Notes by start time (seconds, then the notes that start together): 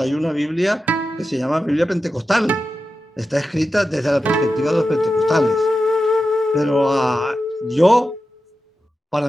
Already playing: D4 E4
0.88 E4
2.49 A4
4.23 A3 A4
4.29 E4
4.33 A4